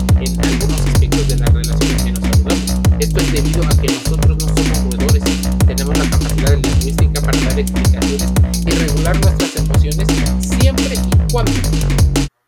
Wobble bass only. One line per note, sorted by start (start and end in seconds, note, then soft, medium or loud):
0.00 0.19 B1 loud
0.19 0.46 A#1 loud
0.46 0.59 A1 loud
0.60 0.76 G#1 loud
0.78 1.45 F#1 loud
1.47 1.97 G#1 loud
1.98 2.97 B1 loud
2.97 3.19 A1 loud
3.19 3.35 G1 loud
3.36 3.52 G#1 loud
3.54 3.87 G#1 loud
4.05 4.21 G#1 loud
4.23 4.73 G#1 loud
4.74 5.70 B1 loud
5.70 5.97 A#1 loud
5.97 6.11 A1 loud
6.12 6.28 G#1 loud
6.29 6.63 G#1 loud
6.64 6.97 A1 loud
6.98 7.49 G#1 loud
7.50 8.46 B1 loud
8.46 8.73 A#1 loud
8.73 8.87 A1 loud
8.88 9.04 G#1 loud
9.05 9.38 G#1 loud
9.57 9.73 G#1 loud
9.74 10.25 G#1 loud
10.26 11.63 B1 loud
11.64 11.80 G#1 loud
11.81 12.28 F#1 loud